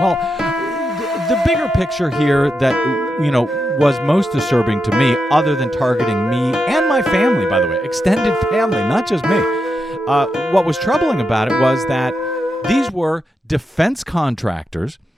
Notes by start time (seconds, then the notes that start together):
Already playing: F4 F5
0.39 E4 E5
1.54 F4
2.12 F4 A4
2.41 B4
2.70 E4 A4
3.07 B4
3.46 C5
3.81 F4 B4 C5
4.17 B4
4.22 A4
4.38 F4
4.46 B4
4.57 A4
4.92 E4 B4
5.27 C5
5.63 B4
5.99 F4 A4
6.27 C5
6.37 B4
6.53 F4
6.72 C5
7.06 E4 B4
7.44 C5
7.72 C5
7.81 B4
8.16 F4 A4
8.72 F4
9.24 E4 A4
9.63 B4
9.88 B4
9.96 A4
10.33 F4 B4
10.71 C5
10.94 F4
11.10 A4
11.47 E4 B4
12.20 C5
12.35 B4
12.59 C5
12.64 F4
12.74 B4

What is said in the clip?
Well, the, the bigger picture here that you know was most disturbing to me, other than targeting me and my family, by the way, extended family, not just me. Uh, what was troubling about it was that these were defense contractors